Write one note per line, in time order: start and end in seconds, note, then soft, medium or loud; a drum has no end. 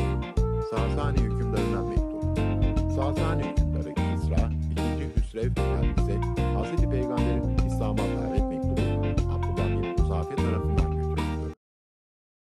0.00 0.19 C2 medium
0.00 0.11 F3 medium
0.00 0.12 A#3 medium
0.00 0.22 A#3 loud
0.00 0.12 D4 medium
0.00 0.22 D4 medium
0.00 0.12 F4 loud
0.00 0.22 F4 medium
0.00 0.15 G4 medium
0.00 0.23 A#4 medium
0.22 0.30 F3 medium
0.22 0.29 A#3 medium
0.22 0.29 D4 medium
0.22 0.29 F4 medium
0.22 closed hi-hat soft
0.37 0.59 A#1 loud
0.37 0.78 A4 loud
0.37 kick loud
0.37 closed hi-hat medium
0.62 closed hi-hat soft
0.76 0.99 C2 medium
0.76 0.92 F3 medium
0.76 1.02 A#3 medium
0.76 0.92 A#3 loud
0.76 1.03 D4 medium
0.76 0.92 D4 loud
0.76 1.03 F4 medium
0.76 0.92 F4 loud
0.76 1.16 G4 medium
0.76 1.03 A#4 loud
0.76 closed hi-hat medium
0.76 tambourine soft
0.76 high woodblock medium
1.02 1.15 A#1 medium
1.02 closed hi-hat soft
1.17 1.86 A#1 medium
1.17 1.58 G4 loud
1.17 kick loud
1.17 cross-stick loud
1.17 closed hi-hat medium
1.42 closed hi-hat soft
1.56 1.72 F3 medium
1.56 1.82 A#3 medium
1.56 1.72 A#3 medium
1.56 1.83 D4 medium
1.56 1.72 D4 medium
1.56 1.83 F4 medium
1.56 1.98 F4 medium
1.56 1.73 F4 medium
1.56 1.83 A#4 medium
1.56 open hi-hat medium
1.56 tambourine medium
1.97 3.21 D#4 loud
1.97 kick loud
1.97 closed hi-hat medium
2.22 2.35 F1 medium
2.22 closed hi-hat soft
2.36 2.72 G1 medium
2.36 2.52 F3 medium
2.36 2.63 A3 loud
2.36 2.52 A3 medium
2.36 2.63 C4 medium
2.36 2.52 C4 medium
2.36 2.63 F4 medium
2.36 2.53 F4 medium
2.36 2.63 A4 loud
2.36 closed hi-hat medium
2.36 tambourine medium
2.62 2.70 F3 soft
2.62 2.70 A3 soft
2.62 2.69 C4 medium
2.62 2.69 F4 medium
2.62 kick medium
2.62 closed hi-hat soft
2.76 3.11 F1 medium
2.76 kick loud
2.76 cross-stick medium
2.76 closed hi-hat medium
3.02 closed hi-hat medium
3.02 high woodblock medium
3.16 3.39 G1 medium
3.16 3.32 F3 medium
3.16 3.43 A3 medium
3.16 3.32 A3 loud
3.16 3.43 C4 medium
3.16 3.33 C4 medium
3.16 3.94 D4 medium
3.16 3.43 F4 medium
3.16 3.33 F4 medium
3.16 3.43 A4 loud
3.16 closed hi-hat medium
3.16 tambourine medium
3.42 3.50 F3 medium
3.42 3.50 A3 medium
3.42 3.49 C4 medium
3.42 3.49 F4 medium
3.42 cross-stick medium
3.57 3.79 D#2 medium
3.57 kick loud
3.57 closed hi-hat medium
3.82 closed hi-hat soft
3.96 4.19 F2 medium
3.96 4.12 G3 medium
3.96 4.23 A#3 medium
3.96 4.12 A#3 medium
3.96 4.23 D#4 medium
3.96 4.12 D#4 medium
3.96 4.23 G4 medium
3.96 4.13 G4 medium
3.96 4.23 A#4 medium
3.96 closed hi-hat medium
3.96 tambourine soft
3.96 high woodblock medium
4.22 4.35 D#2 medium
4.22 closed hi-hat soft
4.37 5.06 D#2 loud
4.37 kick loud
4.37 cross-stick loud
4.37 closed hi-hat medium
4.62 closed hi-hat soft
4.76 4.92 G3 medium
4.76 5.03 A#3 medium
4.76 4.92 A#3 medium
4.76 5.03 D#4 medium
4.76 4.93 D#4 medium
4.76 5.03 G4 medium
4.76 4.93 G4 medium
4.76 5.03 A#4 medium
4.76 open hi-hat medium
4.76 tambourine medium
5.17 kick loud
5.17 closed hi-hat medium
5.42 5.55 A#1 medium
5.42 closed hi-hat soft
5.57 5.92 C2 medium
5.57 5.72 F3 medium
5.57 5.83 A#3 loud
5.57 5.72 A#3 medium
5.57 5.83 D4 medium
5.57 5.73 D4 medium
5.57 5.83 F4 medium
5.57 5.73 F4 medium
5.57 5.75 G4 loud
5.57 5.83 A#4 loud
5.57 closed hi-hat medium
5.57 tambourine medium
5.83 5.90 F3 medium
5.83 5.90 A#3 medium
5.83 5.90 D4 soft
5.83 5.89 F4 medium
5.83 kick medium
5.97 6.32 A#1 medium
5.97 6.80 F4 medium
5.97 kick loud
5.97 cross-stick loud
5.97 closed hi-hat medium
6.22 closed hi-hat medium
6.22 high woodblock medium
6.36 6.59 C2 medium
6.36 6.52 F3 medium
6.36 6.63 A#3 medium
6.36 6.53 A#3 medium
6.36 6.63 D4 medium
6.36 6.53 D4 medium
6.36 6.64 F4 medium
6.36 6.53 F4 loud
6.36 6.64 A#4 medium
6.36 closed hi-hat medium
6.36 tambourine medium
6.63 6.70 F3 medium
6.63 6.70 A#3 medium
6.63 6.70 D4 medium
6.63 6.70 F4 medium
6.63 closed hi-hat soft
6.77 7.00 A#1 medium
6.77 7.45 D4 loud
6.77 kick loud
6.77 closed hi-hat medium
7.03 closed hi-hat medium
7.17 7.39 C2 medium
7.17 7.32 F3 medium
7.17 7.43 A#3 medium
7.17 7.33 A#3 medium
7.17 7.43 D4 medium
7.17 7.33 D4 medium
7.17 7.43 F4 medium
7.17 7.33 F4 loud
7.17 7.44 A#4 medium
7.17 closed hi-hat medium
7.17 tambourine soft
7.17 high woodblock medium
7.43 7.56 A#1 medium
7.43 7.97 C4 medium
7.43 closed hi-hat soft
7.58 8.27 A#1 medium
7.58 kick loud
7.58 cross-stick loud
7.58 closed hi-hat medium
7.83 closed hi-hat soft
7.97 8.12 F3 medium
7.97 8.23 A#3 medium
7.97 8.13 A#3 medium
7.97 8.38 C4 medium
7.97 8.23 D4 medium
7.97 8.13 D4 medium
7.97 8.24 F4 medium
7.97 8.13 F4 loud
7.97 8.24 A#4 medium
7.97 open hi-hat medium
7.97 tambourine medium
8.38 8.79 C4 medium
8.38 kick loud
8.38 closed hi-hat medium
8.62 8.76 F1 medium
8.62 closed hi-hat soft
8.77 9.12 G1 medium
8.77 8.92 F3 medium
8.77 9.03 A3 loud
8.77 8.93 A3 medium
8.77 9.03 C4 medium
8.77 8.93 C4 medium
8.77 9.19 D4 medium
8.77 9.03 F4 medium
8.77 8.93 F4 medium
8.77 9.04 A4 loud
8.77 closed hi-hat medium
8.77 tambourine medium
9.03 9.11 F3 soft
9.03 9.10 A3 soft
9.03 9.10 C4 medium
9.03 9.10 F4 medium
9.17 9.52 F1 loud
9.17 10.00 F4 medium
9.17 kick medium
9.17 cross-stick loud
9.17 closed hi-hat medium
9.43 closed hi-hat medium
9.43 high woodblock medium
9.57 9.80 G1 medium
9.57 9.72 F3 medium
9.57 9.83 A3 medium
9.57 9.73 A3 medium
9.57 9.83 C4 medium
9.57 9.73 C4 medium
9.57 9.84 F4 medium
9.57 9.73 F4 medium
9.57 9.84 A4 loud
9.57 closed hi-hat medium
9.57 tambourine medium
9.83 9.90 F3 medium
9.83 9.90 A3 medium
9.83 9.90 C4 medium
9.83 9.90 F4 medium
9.98 10.20 D#2 loud
9.98 11.14 G4 medium
9.98 kick loud
9.98 closed hi-hat medium
10.23 closed hi-hat medium
10.37 10.60 F2 medium
10.37 10.52 G3 medium
10.37 10.63 A#3 medium
10.37 10.53 A#3 medium
10.37 10.63 D#4 medium
10.37 10.53 D#4 medium
10.37 10.64 G4 medium
10.37 10.53 G4 medium
10.37 10.64 A#4 loud
10.37 closed hi-hat loud
10.37 tambourine soft
10.37 high woodblock medium
10.63 10.76 D#2 medium
10.78 11.47 D#2 medium
10.78 kick loud
10.78 cross-stick loud
10.78 closed hi-hat medium
11.03 closed hi-hat soft
11.17 11.32 G3 medium
11.17 11.43 A#3 medium
11.17 11.33 A#3 medium
11.17 11.43 D#4 medium
11.17 11.33 D#4 medium
11.17 11.43 G4 medium
11.17 11.33 G4 loud
11.17 11.44 A#4 loud
11.17 open hi-hat medium
11.17 tambourine medium
11.17 high woodblock medium